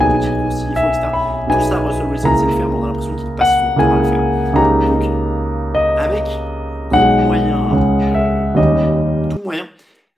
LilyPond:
\new Staff \with { instrumentName = "Grand piano" } { \time 3/4 \key gis \minor \tempo 4 = 77 << { gis''4 e''8 b''8 gis''4 | ais''4. fis''8 gis''4 | ais''4. dis''8 r4 | fis''4. e''8 dis''4 | } \\ { <b,, b dis' gis'>2 <b,, b dis' gis'>4 | <cis, ais e' gis'>2 <cis, ais e' gis'>4 | <cis, ais dis' g'>2. | <b,, gis dis' gis'>4 <cis, gis cis' gis'>4 <dis, g cis' dis'>4 | } >> }